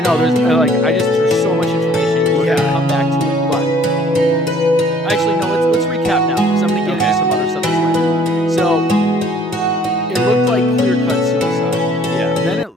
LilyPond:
\new Staff \with { instrumentName = "Twelve-string acoustic guitar" } { \time 4/4 \key e \major \tempo 4 = 95 b,8 a8 cis'8 a'8 e8 cis'8 a'8 cis'8 | cis8 cis'8 dis'8 b'8 e8 dis'8 b'8 dis'8 | e8 b8 dis'8 fis'8 gis8 dis'8 fis'8 dis'8 | e8 b8 dis'8 fis'8 gis8 dis'8 fis'8 dis'8 |
b,8 a8 cis'8 a'8 e8 cis'8 a'8 cis'8 | }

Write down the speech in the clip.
know there's uh, like, I just threw so much information at you. We're going to come back to it, but actually, no, let's, let's recap now because I'm going to get Okay. into some other stuff that's later. So it looked like clear cut suicide. Yeah. Then it